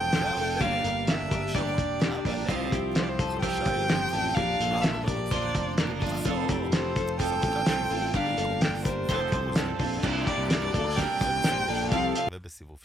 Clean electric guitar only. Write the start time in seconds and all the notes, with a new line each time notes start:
Already playing: A4 C5
0.14 A4 C5
0.37 F4 A4
0.61 D4 G4
0.84 G4 A#4
1.31 G4 A#4
1.55 D4 G4
2.02 D4 G4
2.25 G4 A#4
2.49 C4 F4
2.72 E4 G4
3.19 F4 A4
3.42 G4 A#4
3.90 G4 C5
4.13 F4 A4
4.37 D4 G4
4.60 F4 A4
5.08 G4 A#4
5.31 F4 C5
5.78 A#4 D5
6.02 D4 F4
6.26 C4 F4
6.49 E4 G4
6.96 F4 A4
7.20 F4 A4
7.67 A4 C5
7.90 F4 A4
8.14 D4 G4
8.38 F4 A4
8.85 G4 A#4
9.09 A4 C5
9.56 A4 D5
9.79 D4 F4
10.03 D4 F4
10.27 E4 G4
10.74 F4 A4
10.98 G4 A#4
11.45 G4 C5
11.68 F4 A4
11.92 C4 G4
12.15 F4 A4